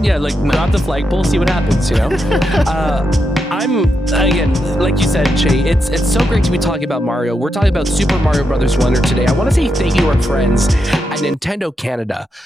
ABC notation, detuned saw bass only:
X:1
M:4/4
L:1/8
Q:"Swing 16ths" 1/4=127
K:Gm
V:1 name="Detuned saw bass" clef=bass
G,,,6 G,,,2 | G,,,6 z2 | G,,,6 G,,,2 | G,,,4 z4 |
G,,,6 B,,,2 | G,,,6 z2 |]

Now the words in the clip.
Yeah, like No. grab the flagpole, see what happens. You know, uh, I'm again, like you said, Shay. It's it's so great to be talking about Mario. We're talking about Super Mario Brothers Wonder today. I want to say thank you to our friends at Nintendo Canada